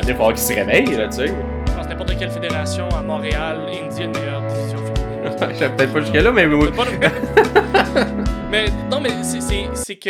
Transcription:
<<
  \new Staff \with { instrumentName = "Analog synth pad" } { \time 4/4 \key a \major \tempo 4 = 73 << { r1 | e'''1~ | e'''1 | } \\ { <b' fis''>1 | <cis'' fis''>1 | <cis'' gis'' b''>1 | } >> }
  \new Staff \with { instrumentName = "Flugelhorn" } { \time 4/4 \key a \major b'4. r4 d''4 cis''8~ | cis''2 cis''8 b'8 cis''8 a'8 | b'2 r4. b'8 | }
  \new Staff \with { instrumentName = "Nylon-string guitar" } { \time 4/4 \key a \major r1 | a,8 <a cis' a'>4 <a cis' a'>8 cis'8 <a cis' a'>4 a'8 | cis8 <b e' gis'>4 <b e' gis'>8 e'8 <b e' gis'>4 gis'8 | }
  \new Staff \with { instrumentName = "Grand piano" } { \time 4/4 \key a \major <b d' fis'>4 <b d' gis'>4 <b d' e'>4 <b d' fis'>4 | <a cis' fis'>4 <a cis' e'>4 <a cis' fis'>4 <a cis' e'>4 | <b cis' e'>4 <b cis' e'>4 <b cis' e'>4 <b cis' fis'>4 | }
  \new Staff \with { instrumentName = "Grand piano" } { \clef bass \time 4/4 \key a \major a,4. r2 r8 | <a, e>4. r2 r8 | gis,4. r2 r8 | }
  \new Staff \with { instrumentName = "Cello section" } { \clef bass \time 4/4 \key a \major d,8. d,16 d,4. a,8 fis,8 gis,8 | a,8. a,16 a,4. a,4 d,8 | cis,8. cis,16 cis,4. gis,8 e,8 d,8 | }
  \new DrumStaff \with { instrumentName = "Drums" } \drummode { \time 4/4 <hh bd>8 hh8 <hh ss>8 hh8 <hh bd>8 <hh bd>8 <hh ss>8 <hh bd>8 | <hh bd>8 hh8 <hh ss>8 hh16 ss16 <hh bd>8 hh8 <hh ss>8 <hh bd>8 | <hh bd>8 hh8 <hh ss>8 hh16 ss16 <hh bd>8 <hh bd>8 <hh ss>8 <hh bd>8 | }
>>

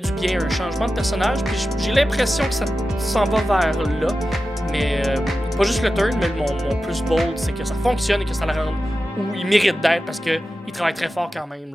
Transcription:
<<
  \new Staff \with { instrumentName = "Grand piano" } { \time 4/4 \key a \minor \tempo 4 = 126 g16 a16 c'16 e'16 g'16 e'16 c'16 a16 g16 a16 c'16 e'16 g'16 e'16 c'16 a16 | g16 a16 c'16 e'16 g'16 e'16 c'16 a16 g16 a16 c'16 e'16 g'16 e'16 c'16 a16 | a16 c'16 f'16 a'16 c''16 a'16 f'16 c'16 a16 c'16 f'16 a'16 c''16 a'16 f'16 c'16 | a16 c'16 f'16 a'16 c''16 a'16 f'16 c'16 a16 c'16 a16 c'16 c'16 a16 g8~ |
g8 r2. r8 | r1 | }
  \new Staff \with { instrumentName = "String section" } { \clef bass \time 4/4 \key a \minor << { c'1~ | c'1~ | c'1~ | c'2.~ c'8 <a, g c'>8~ |
<a, g c'>1~ | <a, g c'>1 | } \\ { <g a>1~ | <g a>1 | <f a>1~ | <f a>2.~ <f a>8 r8 |
r1 | r1 | } >> }
  \new Staff \with { instrumentName = "Sub bass" } { \clef bass \time 4/4 \key a \minor a,,1~ | a,,1 | a,,1~ | a,,2.~ a,,8 a,,8~ |
a,,2. r4 | r1 | }
  \new DrumStaff \with { instrumentName = "Drums" } \drummode { \time 4/4 <hh bd>8 hh16 hh16 <hc hh bd>8 hh16 hh16 <hh bd>8 hh16 hh16 <hc hh bd>8 hh16 hh16 | <hh bd>8 hh16 hh16 <hc hh bd>8 hh16 hh16 <hh bd>8 hh16 hh16 <hc hh bd>8 hh16 hh16 | <hh bd>8 hh16 hh16 <hc hh bd>8 hh16 hh16 <hh bd>8 hh16 hh16 <hc hh bd>8 hh16 hh16 | <hh bd>8 hh16 hh16 <hc hh bd>8 hh16 hh16 <hh bd>8 hh16 hh16 <hc hh bd>8 bd8 |
r4 r4 r4 r4 | r4 r4 r4 r4 | }
>>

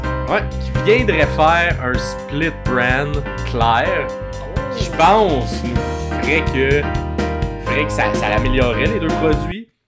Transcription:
<<
  \new Staff \with { instrumentName = "Grand piano" } { \time 4/4 \key g \phrygian \tempo 4 = 126 <g c' ees' c''>4~ <g c' ees' c''>16 r16 <g c' ees' c''>8. <g c' ees' bes' c''>4. r16 | <g c' d' c''>4~ <g c' d' c''>16 r16 <g c' d' c''>4~ <g c' d' c''>16 <g c' d' g'>4~ <g c' d' g'>16 | <g c' d' c''>4~ <g c' d' c''>16 r16 <g c' d' c''>8. <g c' d' g'>4. r16 | <g ees' f' bes'>8. <g ees' f' g'>8 <g ees' f' bes'>4 <g ees' f' g'>8. <g ees' f' bes'>4 |
<aes c' ees' c''>8. <aes c' ees' c''>8 <aes c' ees' c''>4 <aes c' ees' c''>8. <aes c' ees' f'>4 | }
  \new Staff \with { instrumentName = "Grand piano" } { \clef bass \time 4/4 \key g \phrygian c4 r2. | g,4. r2 r8 | g,4. r4 c'''8 f''4 | ees4. r2 r8 |
aes,4. r2 r8 | }
  \new Staff \with { instrumentName = "Fingered electric bass" } { \clef bass \time 4/4 \key g \phrygian c,8 r16 c,16 c,8 c8 c,8 c,8 d,8 f,,8 | g,,8 r16 g,,16 g,,8 g,8 g,,8 g,,8 bes,,8 f,,8 | g,,8 r16 g,,16 g,,8 g,8 g,,8 g,,8 bes,,8 d,8 | ees,8 ees,8 ees,8 ees,8 ees,8 ees,8 ees,8 g,,8 |
aes,,8 aes,,8 aes,,8 aes,,8 aes,,8 aes,,8 aes,,8 aes,,8 | }
  \new DrumStaff \with { instrumentName = "Drums" } \drummode { \time 4/4 hh8 hh8 hh8 <hh bd>8 <hh bd>8 <hh bd>8 hh8 <hh bd>8 | <hh bd>8 hh8 hh8 <hh bd>8 <hh bd>8 <hh bd>8 hh8 <hh bd>8 | hh8 hh8 hh8 <hh bd>8 <bd sn>16 sn16 sn16 sn16 sn16 sn16 sn16 sn16 | <cymc bd>8 hh8 <hh sn>8 <hh bd>8 <hh bd>8 <hh bd>8 <hh sn>8 <hh bd>8 |
hh8 hh8 <hh sn>8 <hh bd>8 <hh bd>8 <hh bd sn>8 <hh sn>8 <hh bd>8 | }
>>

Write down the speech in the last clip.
ouais, qui viendrait faire un split brand clair Oh, qui je pense oui. nous ferait que ferait que ça, ça améliorerait les deux produits.